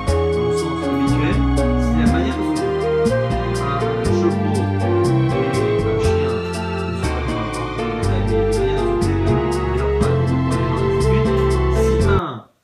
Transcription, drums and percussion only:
0.08 shaker medium
0.32 shaker soft
0.57 shaker medium
0.83 shaker soft
1.08 shaker medium
1.32 shaker soft
1.57 shaker medium
1.82 shaker soft
2.06 shaker medium
2.31 shaker soft
2.56 shaker medium
2.81 shaker soft
3.06 shaker medium
3.31 shaker soft
3.55 shaker medium
3.80 shaker soft
4.05 shaker medium
4.30 shaker soft
4.55 shaker medium
4.80 shaker soft
5.04 shaker medium
5.29 shaker soft
5.54 shaker medium
5.79 shaker soft
6.04 shaker medium
6.29 shaker soft
6.53 shaker medium
6.78 shaker soft
7.04 shaker medium
7.29 shaker soft
7.54 shaker medium
7.78 shaker soft
8.03 shaker medium
8.28 shaker soft
8.52 shaker medium
8.78 shaker soft
9.02 shaker medium
9.27 shaker soft
9.52 shaker medium
9.77 shaker soft
10.02 shaker medium
10.27 shaker soft
10.52 shaker medium
10.77 shaker soft
11.01 shaker medium
11.25 shaker soft
11.51 shaker medium
11.76 shaker soft
12.01 shaker medium

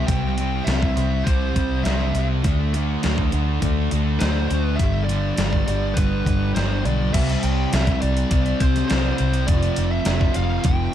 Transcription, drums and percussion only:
0.08 kick loud
0.08 closed hi-hat loud
0.38 closed hi-hat medium
0.67 snare loud
0.67 closed hi-hat medium
0.83 kick loud
0.97 closed hi-hat medium
1.27 kick loud
1.27 closed hi-hat loud
1.56 kick medium
1.56 closed hi-hat medium
1.85 snare loud
1.85 closed hi-hat loud
2.15 closed hi-hat medium
2.44 kick loud
2.44 closed hi-hat medium
2.74 closed hi-hat medium
3.03 snare loud
3.03 closed hi-hat medium
3.18 kick loud
3.32 closed hi-hat medium
3.62 kick loud
3.62 closed hi-hat medium
3.91 closed hi-hat medium
4.21 snare loud
4.21 closed hi-hat medium
4.50 closed hi-hat medium
4.79 kick loud
4.79 closed hi-hat loud
5.09 closed hi-hat medium
5.38 snare loud
5.38 closed hi-hat loud
5.53 kick medium
5.68 closed hi-hat medium
5.97 kick loud
5.97 closed hi-hat loud
6.26 kick medium
6.26 closed hi-hat medium
6.56 snare loud
6.56 closed hi-hat medium
6.85 closed hi-hat medium
7.14 kick loud
7.14 closed hi-hat loud
7.14 crash loud
7.29 closed hi-hat soft
7.43 closed hi-hat medium
7.73 snare loud
7.73 closed hi-hat loud
7.87 kick loud
7.87 closed hi-hat medium
8.02 closed hi-hat medium
8.17 closed hi-hat soft
8.31 kick loud
8.31 closed hi-hat medium
8.46 closed hi-hat soft
8.60 kick medium
8.60 closed hi-hat medium
8.76 snare soft
8.76 closed hi-hat medium
8.90 snare loud
8.90 closed hi-hat loud
9.18 closed hi-hat medium
9.33 closed hi-hat medium
9.48 kick loud
9.48 closed hi-hat loud
9.63 closed hi-hat medium
9.76 closed hi-hat medium
10.05 snare loud
10.05 closed hi-hat loud
10.21 kick loud
10.34 closed hi-hat medium
10.64 kick loud
10.64 closed hi-hat loud

